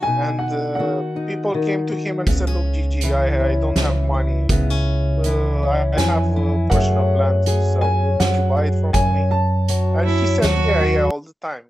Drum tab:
HH |------|x-x-x-|x-x-x-|x-x-x-|
SD |------|----o-|----o-|----o-|
BD |------|o-----|o-----|o-----|

HH |x-x-x-|
SD |----o-|
BD |o-----|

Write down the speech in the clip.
And uh, people came to him and said, Look, Gigi, I, I don't have money. Uh, I have a portion of land to sell. Wouldn't you buy it from me? And he said, Yeah, yeah, all the time.